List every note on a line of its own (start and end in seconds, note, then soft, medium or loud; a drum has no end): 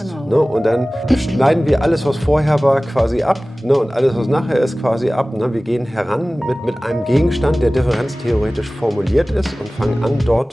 0.00 0.64 A#2 medium
0.00 0.65 A#3 medium
0.00 0.67 C#4 medium
0.00 0.69 G#4 medium
0.34 0.55 D#5 medium
0.55 0.70 F5 medium
0.72 0.92 D#5 medium
0.93 1.29 C#5 medium
1.04 4.06 A#2 medium
1.04 4.08 F#3 medium
1.08 4.09 A#3 medium
1.08 kick loud
1.08 closed hi-hat medium
1.14 4.11 D#4 medium
1.29 closed hi-hat medium
1.46 closed hi-hat medium
1.68 kick medium
1.68 closed hi-hat soft
1.83 closed hi-hat medium
2.05 closed hi-hat soft
2.20 kick medium
2.20 closed hi-hat medium
2.47 closed hi-hat soft
2.58 closed hi-hat medium
2.83 closed hi-hat soft
2.99 kick medium
2.99 closed hi-hat medium
3.19 closed hi-hat soft
3.35 closed hi-hat medium
3.58 closed hi-hat soft
3.74 closed hi-hat medium
3.99 closed hi-hat soft
4.09 7.10 C3 medium
4.09 7.12 G3 medium
4.15 7.14 A#3 medium
4.15 7.15 D#4 medium
6.42 6.88 A#5 medium
6.91 7.14 D#5 medium
7.13 7.67 C#2 loud
7.13 9.77 C#3 medium
7.13 9.78 C4 medium
7.13 kick loud
7.13 closed hi-hat medium
7.20 9.80 D#4 medium
7.20 9.82 F4 medium
7.37 closed hi-hat soft
7.54 closed hi-hat medium
7.76 7.90 C2 medium
7.76 kick medium
7.76 closed hi-hat soft
7.91 finger snap medium
7.91 snare loud
7.91 closed hi-hat medium
8.13 closed hi-hat soft
8.28 8.62 C#2 medium
8.28 kick medium
8.28 closed hi-hat medium
8.55 closed hi-hat soft
8.66 closed hi-hat medium
8.91 closed hi-hat soft
9.07 kick medium
9.07 closed hi-hat medium
9.27 9.42 C#2 medium
9.27 closed hi-hat soft
9.44 finger snap medium
9.44 snare loud
9.44 closed hi-hat medium
9.66 closed hi-hat soft
9.78 10.38 A#2 medium
9.78 10.38 A#3 medium
9.82 10.38 A#1 medium
9.82 10.38 C#4 medium
9.82 closed hi-hat medium
9.88 10.38 G#4 medium
10.07 closed hi-hat soft
10.20 kick medium
10.20 closed hi-hat medium